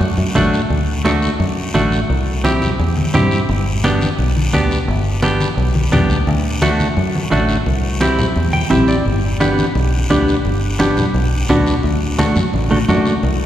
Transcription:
0.00 F#2, high conga, long guiro
0.18 F#2
0.35 A1 A3 D4 F#4, high conga, low conga, short guiro
0.54 short guiro
0.70 D2, high conga, long guiro
1.05 A3 D4 F#4, high conga, short guiro
1.22 short guiro
1.40 F#2, high conga, long guiro
1.74 A1 A3 D4 F#4, high conga, short guiro
1.92 short guiro
2.10 C2, high conga, long guiro
2.44 C4 E4 G4, high conga, short guiro
2.62 low conga, short guiro
2.79 E2, high conga, long guiro
2.97 high conga
3.14 G2 C4 E4 G4, high conga, low conga, short guiro
3.31 short guiro
3.49 G1, high conga, long guiro
3.84 B3 D4 G4, high conga, short guiro
4.01 high conga, short guiro
4.19 B1, high conga, long guiro
4.37 high conga
4.53 D2 B3 D4 G4, high conga, short guiro
4.71 short guiro
4.88 G1, high conga, long guiro
5.22 B3 D4 G4, high conga, short guiro
5.40 high conga, short guiro
5.57 B1, high conga, long guiro
5.75 high conga
5.92 E2 B3 D4 G4, high conga, low conga, short guiro
6.10 D2, short guiro
6.27 D2, high conga, long guiro
6.62 A3 D4 F#4, high conga, short guiro
6.79 high conga, short guiro
6.97 F#2, high conga, long guiro
7.15 high conga
7.31 A1 A3 D4 F#4, high conga, short guiro
7.49 short guiro
7.66 C2, high conga, long guiro
8.01 C4 E4 G4, high conga, short guiro
8.18 low conga, short guiro
8.36 E2, high conga, long guiro
8.53 G5, high conga
8.70 A1 C4 E4 G4 E5, high conga, low conga, short guiro
8.88 D5, short guiro
9.05 G1, high conga, long guiro
9.40 B3 D4 G4, high conga, short guiro
9.58 high conga, short guiro
9.75 B1, high conga, long guiro
10.10 D2 B3 D4 G4, high conga, short guiro
10.28 short guiro
10.45 G1, high conga, long guiro
10.79 B3 D4 G4, high conga, short guiro
10.97 low conga, short guiro
11.14 B1, high conga, long guiro
11.49 D2 B3 D4 F#4, high conga, low conga, short guiro
11.66 short guiro
11.83 D2, high conga, long guiro
12.18 A3 D4 F#4, high conga, short guiro
12.36 F#2, high conga, short guiro
12.54 A1, high conga, long guiro
12.71 A3 D4 F#4, high conga
12.88 F#2 A3 D4 F#4, high conga, short guiro
13.06 short guiro
13.23 C2, high conga, long guiro

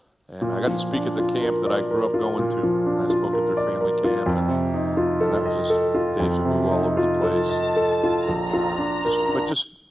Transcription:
0.42 A#2
0.67 F3
0.92 D4
1.18 F4
1.42 A#4
1.66 D5
1.91 A#4
2.14 F4
2.39 A#2
2.63 F3
2.86 D4
3.10 F4
3.33 A#4
3.57 D5
3.81 A#4
4.04 F4
4.26 F2
4.49 C3
4.74 D#4
4.97 F4
5.21 A4
5.46 D#5
5.70 A4
5.95 F4
6.20 F2
6.45 C3
6.71 D#4
6.97 F4
7.22 A4 A5
7.49 D#5
7.77 A4
8.04 F4
8.27 A#1 A#5
8.53 F4
8.78 D4
9.05 A#4
9.29 D4

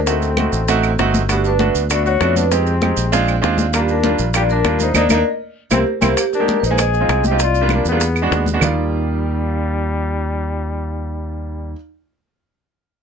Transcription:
Already playing: D2
0.06 A3 C4 D#4 F#4 A4, high bongo, high conga, maracas
0.21 high bongo, high conga, maracas
0.37 A3 C4 D#4 F#4, high bongo, high conga, claves, maracas
0.53 A1, maracas
0.68 A3 C4 D#4 F#4, high bongo, high conga, maracas
0.83 high conga, claves, maracas
0.99 G1 A3 C4 D#4 F#4, high bongo, low bongo, high conga, maracas
1.14 high bongo, high conga, maracas
1.29 A3 B3 D4 F#4 G4, high bongo, high conga, claves, maracas
1.44 D4 B4, high bongo, high conga, maracas
1.59 A3 B3 D4 F#4, high bongo, high conga, maracas
1.75 D2, high conga, maracas
1.90 A3 B3 D4 F#4 D5, high bongo, claves, maracas
2.05 F#4 C#5, high bongo, high conga, maracas
2.21 F2 A3 B3 D4 F#4, high bongo, low bongo, high conga, claves, maracas
2.36 D4 B4, high bongo, high conga, maracas
2.52 G#3 C4 D#4 G4 G#4, high bongo, high conga, maracas
2.67 high bongo, high conga, maracas
2.81 G#3 C4 D#4 G4, high bongo, high conga, claves, maracas
2.97 A#1, maracas
3.12 G#3 C4 D4 F4, high bongo, high conga, maracas
3.28 high conga, claves, maracas
3.42 D#2 G#3 C4 D4 F4 D5, high bongo, low bongo, high conga, maracas
3.57 F5, high bongo, high conga, maracas
3.73 G3 A#3 D4 F4 G4, high bongo, high conga, claves, maracas
3.88 D4 A#4, high bongo, high conga, maracas
4.03 G3 A#3 D4 F4, high bongo, high conga, maracas
4.18 A#1, high conga, maracas
4.34 G3 A#3 D4 F4 G4 D5, high bongo, high conga, claves, maracas
4.49 D4 A#4, high bongo, high conga, maracas
4.64 D#2 G3 A#3 D4 F4, high bongo, low bongo, high conga, claves, maracas
4.79 D#4, high bongo, high conga, maracas
4.83 C5
4.94 D#2 A#3 D4 D#4 A#4 D5 D#5, low bongo, high conga, claves, maracas
5.09 D#2 A#3 D4 D#4 A#4 D5 D#5, low bongo, high conga, claves, maracas
5.71 C2 A#3 C4 E4 G4 A#4 C5, low bongo, high conga, claves, maracas
6.01 C2 A#3 C4 E4 G4 A#4 C5, low bongo, high conga, claves, maracas
6.17 A#3 G4, high bongo, high conga, claves, maracas
6.33 D4 A#4, high bongo, high conga, maracas
6.40 G#3 A#3 D#4 G4
6.48 high bongo, high conga, maracas
6.60 A#1 D4 B4, high conga, maracas
6.65 D#4 C5
6.70 G#3 A#3 D#4 G#4
6.78 G#4 D#5, high bongo, high conga, claves, maracas
6.94 high bongo, high conga, maracas
7.00 G#3 C4 D#4 F4
7.09 C2, high bongo, low bongo, high conga, claves, maracas
7.24 G4 D#5, high bongo, high conga, maracas
7.31 G#3 C4 D#4 F4
7.39 F4 D5, high bongo, high conga, maracas
7.54 high bongo, high conga, maracas
7.61 G3 A#3 D4 F4
7.69 A#4, high bongo, high conga, claves, maracas
7.74 D4
7.85 E2 B3 G#4, maracas
7.92 G3 A#3 D4 F4
8.01 high bongo, high conga, maracas
8.15 high conga, claves, maracas
8.22 G#3 B3 D4 F#4
8.31 D#2, high bongo, low bongo, high conga, maracas
8.46 high bongo, high conga, maracas
8.54 G#3 B3 D4 F#4
8.59 D#2 G3 A#3 D#4 D5, low bongo, low conga, claves, maracas
8.63 G3 F4

